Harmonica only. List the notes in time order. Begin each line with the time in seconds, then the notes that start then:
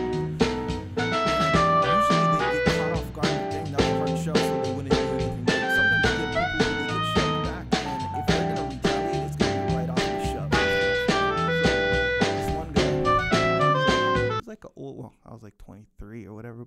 1.00 F#5
1.14 E5
1.56 D5
1.83 G4 B4 D5
2.40 F#4 G#4 B4
5.49 A5
5.64 G5
6.06 F#5
6.36 F#5
6.91 D#5
10.54 F#4 G#4 B4
11.11 G4
11.31 A4
11.49 B4
13.06 D5
13.19 F#5
13.33 E5
13.60 D5
13.75 C5
14.16 B4
14.30 A4